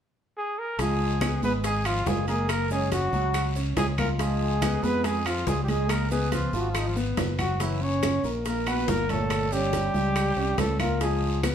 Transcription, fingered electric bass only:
0.79 C#2
1.42 G#1
2.06 F#1
3.13 C#2
3.77 C#2
4.83 F2
5.47 C#2
6.53 G#1
7.17 F#1
8.24 A#1
8.87 G1
9.94 C#2
10.37 C2
10.58 C#2

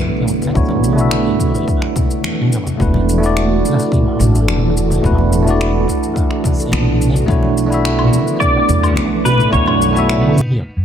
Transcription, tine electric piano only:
Already playing: A3 D4 E4 F#4 C#5 E5
0.53 A3 D4 E4 F#4 C#5
0.93 A3 D4
0.97 E4 F#4 E5
2.78 A3 D4 E4 F#4
2.82 B4
3.18 A3 D4
3.22 E4 F#4 D5
5.02 A3 D4 E4 F#4
5.06 B4
5.42 A3 D4
5.47 E4 F#4 D5
7.26 A3 D4 E4 F#4 C#5
7.66 A3 D4 E4
7.72 F#4 E5
9.50 A3 D4 E4 F#4 C#5
9.91 A3 D4 E4
9.97 F#4 E5

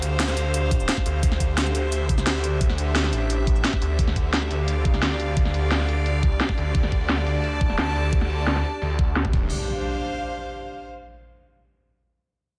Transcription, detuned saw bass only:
Already playing: D2
0.37 D2
1.06 D2
1.23 D2
1.75 D2
2.27 D2
3.13 A1
3.82 D2
3.99 D2
4.51 D2
5.02 D2
5.89 D2
6.58 D2
6.75 D2
7.27 D2
7.78 D2
8.82 D2
9.33 D1

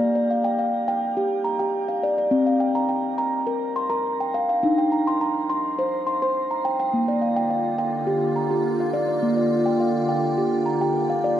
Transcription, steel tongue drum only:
Already playing: D5
0.00 A#3
0.15 D5
0.31 F5
0.44 G5
0.59 F5
0.88 G5
1.17 G4
1.44 A#5
1.59 G4 G5
1.88 F5
2.03 D5
2.18 D5
2.31 C4
2.47 F5
2.60 G5
2.75 A#5
2.89 G5
3.18 A#5
3.47 A#4
3.76 C6
3.90 A#4 A#5
4.21 G5
4.34 F5
4.49 F5
4.63 D4 D#4
4.78 G5
4.92 A#5
5.07 C6
5.21 A#5
5.50 C6
5.79 C5
6.07 C6
6.22 C5 C6
6.51 A#5
6.65 G5
6.80 G5
6.93 A#3
7.08 D5
7.22 F5
7.36 G5
7.50 F5
7.78 G5
8.07 G4
8.36 A#5
8.51 G4
8.80 F5
8.93 D5
9.09 D5
9.22 A#3
9.37 D5
9.66 G5
9.80 F5
10.09 G5
10.38 G4
10.66 A#5
10.81 G4 G5
11.10 F5
11.24 D5

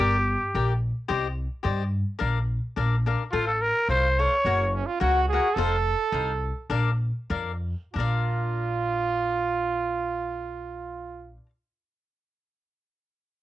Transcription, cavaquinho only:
0.00 G4 A#4 D5 G5
0.55 G4 A#4 D5 G5
1.08 G4 C5 D5 D#5
1.63 G4 C5 D5 D#5
2.18 D4 A#4 D5 F5
2.76 D4 A#4 D5 F5
3.06 D4 A#4 D5 F5
3.33 F4 A4 C5 F5
3.89 F4 A4 C5 F5
4.19 F4 A4 C5 F5
4.46 F#4 A#4 C#5 F#5
5.00 F#4 A#4 C#5 F#5
5.32 F#4 A#4 C#5 F#5
5.57 D#4 A4 C5 F5
6.12 D#4 A4 C5 F5
6.70 D4 A#4 D5 F5
7.30 D4 A#4 D5 F5
7.94 D4 A#4
7.99 D5 F5

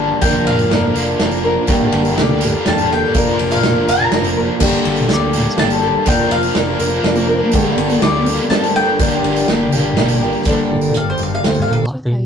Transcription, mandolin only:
Already playing: A5
0.21 G5
0.47 F5
2.21 D5
2.68 A5
2.93 G5
3.52 F5
3.89 A#5
5.13 D5
5.59 A5
6.08 G5
6.31 F5
8.02 D5
8.50 A5
8.76 G5
10.97 F5
11.10 C5
11.23 F5
11.35 F5
11.48 C5
11.62 F5
11.73 F5

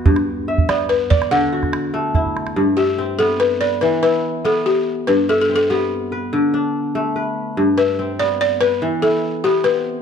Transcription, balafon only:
0.69 D5
0.89 B4
1.10 D5
1.31 F#5
2.77 G4
3.19 A4
3.40 B4
3.61 D5
3.81 B4
4.03 B4
4.45 A4
4.66 G4
5.07 B4
5.29 A4
5.41 A4
5.56 A4
5.70 G4
7.78 B4
8.19 D5
8.41 D5
8.61 B4
9.02 A4
9.44 G4
9.64 B4

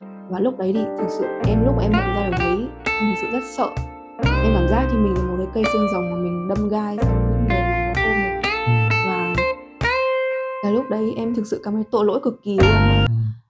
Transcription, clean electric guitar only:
1.94 G4
2.32 F#4
2.40 G4
2.87 A4
4.26 C5
5.64 D5
7.50 F4
7.97 G4
8.44 A4
8.91 A4
9.38 C5
9.84 C5
12.63 A#4

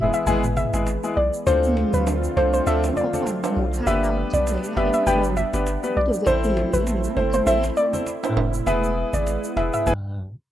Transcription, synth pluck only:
Already playing: E5
0.14 E5
0.27 G#5
0.57 E5
1.17 D5
1.47 C5
1.94 B4
2.37 C5
2.54 C5
2.67 E5
2.97 D5
3.87 E5
4.34 D5
4.77 E5
4.94 E5
5.07 G5
5.37 E5
5.97 D5
6.27 C5
6.73 B4
7.17 C5
7.34 C5
7.47 E5
7.77 D5
8.67 E5
9.14 D5
9.57 E5
9.74 E5
9.87 G#5

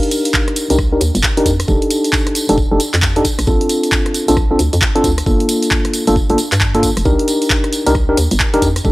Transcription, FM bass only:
0.70 C2
1.01 D#2
1.15 G1
1.46 F2
1.68 F1
2.49 F1
2.72 F1
2.94 F2
3.39 A#1
3.47 A#1
4.28 A#1
4.59 D2
4.73 F2
5.04 D2
5.26 G1
6.07 G1
6.30 G1
6.52 G2
6.97 F1
7.06 C2
7.87 C2
8.17 D#2
8.31 G1
8.62 F2
8.85 F1

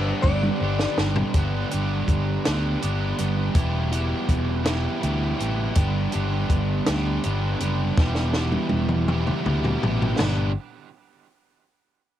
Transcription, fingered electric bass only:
Already playing: G1
0.24 G1
0.61 G1
0.98 G1
1.34 G1
1.74 G1
2.08 G1
2.47 D2
2.84 G1
3.20 G1
3.55 E1
4.29 E1
5.04 D2
5.41 A1
5.77 G1
6.15 G1
6.50 G1
6.88 D2
7.25 G1
7.61 F#1
7.98 E1
8.71 E1
9.46 D2
9.84 A1
10.20 G1

